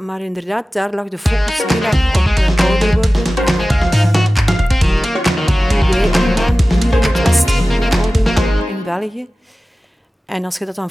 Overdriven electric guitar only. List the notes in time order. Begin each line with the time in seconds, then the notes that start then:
1.26 G#3
1.48 D#4
1.82 G#3
1.92 C4
2.14 F#3
2.26 G#3
2.37 D#4
2.59 C4
2.81 G#3
3.59 G#3
3.70 G#3
3.93 D#4
4.15 F#4
4.71 C4
4.82 D#3
5.04 A#3
5.37 D#3
5.48 F#3
5.71 C#3
5.82 D#3
5.93 A#3
6.15 F#3
6.37 D#3
7.15 A#3
7.26 A#3
7.48 F4
7.70 A#3
7.82 A#3
8.26 A#3
8.37 G#3